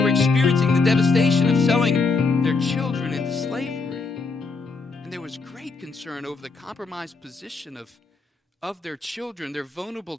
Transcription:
Already playing: C3 G3 C4 D#4
0.20 C3
0.44 F3
0.69 C3
0.95 F3
1.18 D4
1.45 A#3
1.69 D4
1.95 A#3
2.18 C3
2.44 F3
2.69 C3
2.93 F3
3.17 D4
3.43 A#3
3.66 D4
3.92 A#3
4.17 C3
4.41 F3
4.66 C3
4.93 F3
5.18 D4
5.42 A#3
5.67 D4
5.91 A#3
6.16 C3
6.41 F3
6.66 C3
6.90 F3
7.14 D4
7.40 A#3
7.65 D4
7.88 A#3

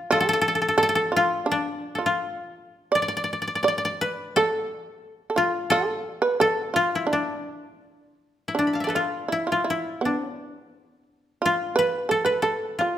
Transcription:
Already playing: F4
0.11 A4
0.20 A4
0.29 A4
0.33 A4
0.41 A4
0.48 A4
0.55 A4
0.62 A4
0.68 A4
0.78 A4
0.83 A4
0.89 A4
0.95 A4
1.12 F4
1.16 F4
1.46 D4
1.52 D4
1.95 F4 A4
2.06 F4
2.92 D5
3.02 D5
3.08 D5
3.17 D5
3.24 D5
3.33 D5
3.42 D5
3.48 D5
3.55 D5
3.63 D5
3.68 D5
3.78 D5
3.85 D5
4.01 B4
4.36 A4
5.30 A4
5.36 F4
5.70 A4
6.15 F4
6.22 B4
6.40 A4
6.74 F4
6.95 E4
7.07 D4
7.13 D4
8.48 E4
8.55 D4
8.67 B5
8.73 F5 A5
8.80 D5 E5
8.87 A4 B4
8.95 F4
9.28 E4
9.47 F4
9.52 F4
9.64 E4
9.70 E4
10.01 B3
10.05 D4
10.33 D4
11.42 F4
11.76 B4
12.09 A4
12.25 B4
12.42 A4
12.79 F4

